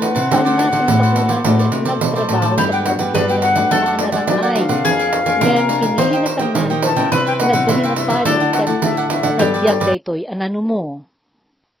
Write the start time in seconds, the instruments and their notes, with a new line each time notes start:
Already playing: nylon-string guitar E3 A3, cavaquinho B4 C5 A5
0.02 nylon-string guitar C4 E4 B4, flute F#5, pandeiro
0.15 nylon-string guitar C3, cavaquinho B4 C5 A5, pandeiro
0.30 nylon-string guitar D3 A3 C4 F#4, cavaquinho F#4 A4 C5 D5, pandeiro
0.45 nylon-string guitar A3 C4 F#4, cavaquinho A4 C5 D5, pandeiro
0.58 nylon-string guitar A3 C4 F#4, muted cavaquinho stroke, pandeiro
0.72 nylon-string guitar D3, cavaquinho A4 C5 D5, pandeiro
0.88 nylon-string guitar A2, cavaquinho F#4 A4 C5 D5, pandeiro
1.02 nylon-string guitar A3 C4 F#4, cavaquinho A4 C5 D5, pandeiro
1.15 cavaquinho F#4 A4 C5 D5, pandeiro
1.28 cavaquinho A4 C5 D5, pandeiro
1.44 nylon-string guitar A2 D3 A3 C4 F#4, cavaquinho F#4 A4 C5 D5, pandeiro
1.59 cavaquinho A4 C5 D5, pandeiro
1.72 nylon-string guitar C3 A3 C4 F#4, muted cavaquinho stroke, pandeiro
1.85 cavaquinho A4 C5 D5, pandeiro
2.01 nylon-string guitar A2 B2, pandeiro
2.15 nylon-string guitar A3 C4 F#4, cavaquinho A4 C5 D5, pandeiro
2.29 nylon-string guitar A2 A3 C4 F#4, flute A5, pandeiro
2.42 cavaquinho A4 C5 D5, pandeiro
2.57 nylon-string guitar G2 G3 B3 D4 F#4, cavaquinho D4 G4 B4 F#5, mandolin G4, flute B5, pandeiro
2.72 cavaquinho G4 B4 F#5, flute G5, pandeiro
2.85 nylon-string guitar B3 D4 F#4, flute F#5, muted cavaquinho stroke, pandeiro
2.99 nylon-string guitar G2 B3 D4 F#4, cavaquinho G4 B4 F#5, pandeiro
3.14 nylon-string guitar G2 D3, cavaquinho D4 G4 B4 F#5, mandolin B4, flute D5, pandeiro
3.28 nylon-string guitar B3 D4 F#4, cavaquinho G4 B4 F#5, flute G5, pandeiro
3.42 cavaquinho D4 G4 B4 F#5, flute F#5, pandeiro
3.55 nylon-string guitar A3 D4 F#4, cavaquinho G4 B4 F#5, pandeiro
3.71 nylon-string guitar F#2 F#3, cavaquinho D4 A4 D5 F#5, mandolin A4, pandeiro
3.86 cavaquinho A4 D5 F#5, pandeiro
3.99 nylon-string guitar A3 D4 F#4, flute D5, muted cavaquinho stroke, pandeiro
4.12 cavaquinho A4 D5 F#5, flute D5, pandeiro
4.27 nylon-string guitar F#3, flute D5, pandeiro
4.42 cavaquinho A4 D5 F#5, flute D5, pandeiro
4.55 nylon-string guitar A3 D4 F#4, flute F5, pandeiro
4.69 nylon-string guitar C3 A#3 D4 G#4, cavaquinho A4 D5 F#5, pandeiro
4.84 nylon-string guitar F2 F3, cavaquinho D4 A#4 F5 G#5, mandolin G#4, pandeiro
4.99 cavaquinho A#4 F5 G#5, pandeiro
5.13 muted cavaquinho stroke, pandeiro
5.26 nylon-string guitar F2 A#3 D4 G#4, cavaquinho A#4 F5 G#5, pandeiro
5.41 nylon-string guitar C3 F3, cavaquinho D4 A#4 F5 G#5, mandolin A#4, pandeiro
5.56 cavaquinho A#4 F5 G#5, pandeiro
5.69 nylon-string guitar A#3 D4 G#4, cavaquinho D4 A#4 F5 G#5, pandeiro
5.82 cavaquinho A#4 F5 G#5, pandeiro
5.98 nylon-string guitar D#3 A#3 D#4 G4, cavaquinho G4 A#4 D#5 G5, mandolin C5, pandeiro
6.13 cavaquinho A#4 D#5 G5, pandeiro
6.26 muted cavaquinho stroke, pandeiro
6.39 nylon-string guitar A#3 D#4 G4, cavaquinho A#4 D#5 G5, pandeiro
6.55 nylon-string guitar A#2 D#3, pandeiro
6.70 nylon-string guitar A#3 D#4 G4, cavaquinho A#4 D#5 G5, pandeiro
6.82 flute A5, pandeiro
6.96 nylon-string guitar C#3 G3 B3 E4, cavaquinho A#4 D#5 G5, pandeiro
7.12 nylon-string guitar C3, cavaquinho E4 B4 C5 E5, mandolin B4, flute B5, pandeiro
7.26 cavaquinho B4 C5 E5, flute G5, pandeiro
7.39 flute F#5, muted cavaquinho stroke, pandeiro
7.53 nylon-string guitar C3 G3 B3 E4, cavaquinho B4 C5 E5, pandeiro
7.68 nylon-string guitar G2 C3, cavaquinho E4 B4 C5 E5, flute E5, pandeiro
7.83 cavaquinho B4 C5 E5, flute G5, pandeiro
7.96 nylon-string guitar G3 B3 E4, cavaquinho E4 B4 C5 E5, flute E5, pandeiro
8.10 cavaquinho B4 C5 E5, pandeiro
8.25 nylon-string guitar D3 F#3 A3 E4, cavaquinho E4 A4 D5 F#5, mandolin A4, flute D5, pandeiro
8.40 cavaquinho A4 D5 F#5, pandeiro
8.53 flute F#5, muted cavaquinho stroke, pandeiro
8.67 nylon-string guitar F#3 A3 E4, cavaquinho A4 D5 F#5, pandeiro
8.82 nylon-string guitar A2 D3, flute E5, pandeiro
8.97 cavaquinho A4 D5 F#5, pandeiro
9.10 nylon-string guitar F#3 A3 E4, flute E5, pandeiro
9.23 nylon-string guitar D3, cavaquinho A4 D5 F#5, pandeiro
9.39 nylon-string guitar G2 G3 B3 D4 A4, cavaquinho G4 A4 B4 D5, mandolin G4, flute D5, pandeiro
9.54 cavaquinho A4 B4 D5, pandeiro
9.67 nylon-string guitar B3 D4 A4, muted cavaquinho stroke, pandeiro
9.80 nylon-string guitar G2, cavaquinho A4 B4 D5, pandeiro